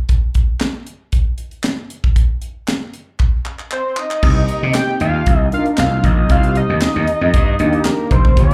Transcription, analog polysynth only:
0, 0, Header, 1, 2, 480
1, 0, Start_track
1, 0, Key_signature, -3, "minor"
1, 0, Tempo, 517241
1, 86, Time_signature, 4, 2, 24, 8
1, 7917, End_track
2, 0, Start_track
2, 0, Title_t, "Analog polysynth"
2, 0, Program_c, 0, 90
2, 3922, Note_on_c, 0, 58, 77
2, 3927, Note_on_c, 0, 60, 66
2, 3928, Note_on_c, 0, 63, 63
2, 3930, Note_on_c, 0, 67, 85
2, 4657, Note_off_c, 0, 58, 0
2, 4659, Note_off_c, 0, 60, 0
2, 4660, Note_off_c, 0, 63, 0
2, 4661, Note_off_c, 0, 67, 0
2, 5125, Note_on_c, 0, 62, 72
2, 5126, Note_on_c, 0, 58, 77
2, 5127, Note_on_c, 0, 63, 76
2, 5130, Note_on_c, 0, 70, 91
2, 5679, Note_off_c, 0, 58, 0
2, 5679, Note_off_c, 0, 62, 0
2, 5680, Note_off_c, 0, 63, 0
2, 5681, Note_off_c, 0, 70, 0
2, 5843, Note_on_c, 0, 58, 77
2, 5843, Note_on_c, 0, 60, 72
2, 5845, Note_on_c, 0, 63, 70
2, 5848, Note_on_c, 0, 67, 79
2, 6577, Note_off_c, 0, 58, 0
2, 6577, Note_off_c, 0, 60, 0
2, 6578, Note_off_c, 0, 63, 0
2, 6580, Note_off_c, 0, 67, 0
2, 7046, Note_on_c, 0, 58, 92
2, 7049, Note_on_c, 0, 63, 91
2, 7050, Note_on_c, 0, 62, 87
2, 7052, Note_on_c, 0, 66, 86
2, 7110, Note_off_c, 0, 66, 0
2, 7110, Note_on_c, 0, 67, 113
2, 7599, Note_off_c, 0, 58, 0
2, 7601, Note_off_c, 0, 62, 0
2, 7601, Note_off_c, 0, 63, 0
2, 7631, Note_off_c, 0, 67, 0
2, 7758, Note_on_c, 0, 58, 72
2, 7761, Note_on_c, 0, 62, 68
2, 7763, Note_on_c, 0, 65, 72
2, 7764, Note_on_c, 0, 67, 84
2, 7917, Note_off_c, 0, 58, 0
2, 7917, Note_off_c, 0, 62, 0
2, 7917, Note_off_c, 0, 65, 0
2, 7917, Note_off_c, 0, 67, 0
2, 7917, End_track
0, 0, End_of_file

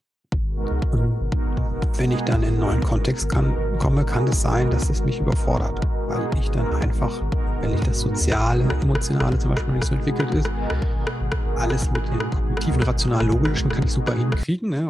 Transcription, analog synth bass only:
0, 0, Header, 1, 2, 480
1, 0, Start_track
1, 0, Key_signature, 5, "minor"
1, 0, Tempo, 500000
1, 309, Time_signature, 4, 2, 24, 8
1, 13856, End_track
2, 0, Start_track
2, 0, Title_t, "Analog synth bass"
2, 0, Program_c, 0, 38
2, 308, Note_on_c, 0, 32, 93
2, 624, Note_off_c, 0, 32, 0
2, 676, Note_on_c, 0, 37, 79
2, 760, Note_off_c, 0, 37, 0
2, 915, Note_on_c, 0, 32, 95
2, 999, Note_off_c, 0, 32, 0
2, 1154, Note_on_c, 0, 32, 88
2, 1239, Note_off_c, 0, 32, 0
2, 1393, Note_on_c, 0, 32, 94
2, 1478, Note_off_c, 0, 32, 0
2, 1636, Note_on_c, 0, 30, 81
2, 1720, Note_off_c, 0, 30, 0
2, 2229, Note_on_c, 0, 32, 90
2, 2545, Note_off_c, 0, 32, 0
2, 2597, Note_on_c, 0, 37, 84
2, 2680, Note_off_c, 0, 37, 0
2, 2839, Note_on_c, 0, 32, 93
2, 2922, Note_off_c, 0, 32, 0
2, 3078, Note_on_c, 0, 32, 91
2, 3161, Note_off_c, 0, 32, 0
2, 3318, Note_on_c, 0, 32, 75
2, 3401, Note_off_c, 0, 32, 0
2, 3429, Note_on_c, 0, 32, 92
2, 3985, Note_off_c, 0, 32, 0
2, 4151, Note_on_c, 0, 32, 93
2, 4466, Note_off_c, 0, 32, 0
2, 4515, Note_on_c, 0, 37, 78
2, 4600, Note_off_c, 0, 37, 0
2, 4758, Note_on_c, 0, 32, 92
2, 4841, Note_off_c, 0, 32, 0
2, 4998, Note_on_c, 0, 32, 90
2, 5081, Note_off_c, 0, 32, 0
2, 5238, Note_on_c, 0, 32, 89
2, 5321, Note_off_c, 0, 32, 0
2, 5481, Note_on_c, 0, 30, 77
2, 5562, Note_off_c, 0, 30, 0
2, 6070, Note_on_c, 0, 32, 93
2, 6386, Note_off_c, 0, 32, 0
2, 6437, Note_on_c, 0, 37, 79
2, 6520, Note_off_c, 0, 37, 0
2, 6676, Note_on_c, 0, 32, 91
2, 6760, Note_off_c, 0, 32, 0
2, 6919, Note_on_c, 0, 32, 91
2, 7001, Note_off_c, 0, 32, 0
2, 7161, Note_on_c, 0, 32, 78
2, 7242, Note_off_c, 0, 32, 0
2, 7271, Note_on_c, 0, 27, 83
2, 7397, Note_on_c, 0, 44, 76
2, 7411, Note_off_c, 0, 27, 0
2, 7824, Note_off_c, 0, 44, 0
2, 7877, Note_on_c, 0, 39, 99
2, 7960, Note_off_c, 0, 39, 0
2, 7988, Note_on_c, 0, 32, 98
2, 8304, Note_off_c, 0, 32, 0
2, 8358, Note_on_c, 0, 37, 81
2, 8441, Note_off_c, 0, 37, 0
2, 8596, Note_on_c, 0, 32, 92
2, 8680, Note_off_c, 0, 32, 0
2, 8834, Note_on_c, 0, 32, 93
2, 8919, Note_off_c, 0, 32, 0
2, 9076, Note_on_c, 0, 32, 89
2, 9160, Note_off_c, 0, 32, 0
2, 9318, Note_on_c, 0, 30, 78
2, 9401, Note_off_c, 0, 30, 0
2, 9909, Note_on_c, 0, 32, 95
2, 10225, Note_off_c, 0, 32, 0
2, 10277, Note_on_c, 0, 37, 78
2, 10360, Note_off_c, 0, 37, 0
2, 10515, Note_on_c, 0, 32, 91
2, 10599, Note_off_c, 0, 32, 0
2, 10755, Note_on_c, 0, 32, 91
2, 10839, Note_off_c, 0, 32, 0
2, 10994, Note_on_c, 0, 32, 75
2, 11079, Note_off_c, 0, 32, 0
2, 11105, Note_on_c, 0, 32, 92
2, 11663, Note_off_c, 0, 32, 0
2, 11829, Note_on_c, 0, 32, 94
2, 12145, Note_off_c, 0, 32, 0
2, 12197, Note_on_c, 0, 37, 80
2, 12280, Note_off_c, 0, 37, 0
2, 12437, Note_on_c, 0, 32, 90
2, 12521, Note_off_c, 0, 32, 0
2, 12677, Note_on_c, 0, 32, 91
2, 12760, Note_off_c, 0, 32, 0
2, 12917, Note_on_c, 0, 32, 93
2, 13000, Note_off_c, 0, 32, 0
2, 13158, Note_on_c, 0, 30, 83
2, 13241, Note_off_c, 0, 30, 0
2, 13750, Note_on_c, 0, 32, 97
2, 13856, Note_off_c, 0, 32, 0
2, 13856, End_track
0, 0, End_of_file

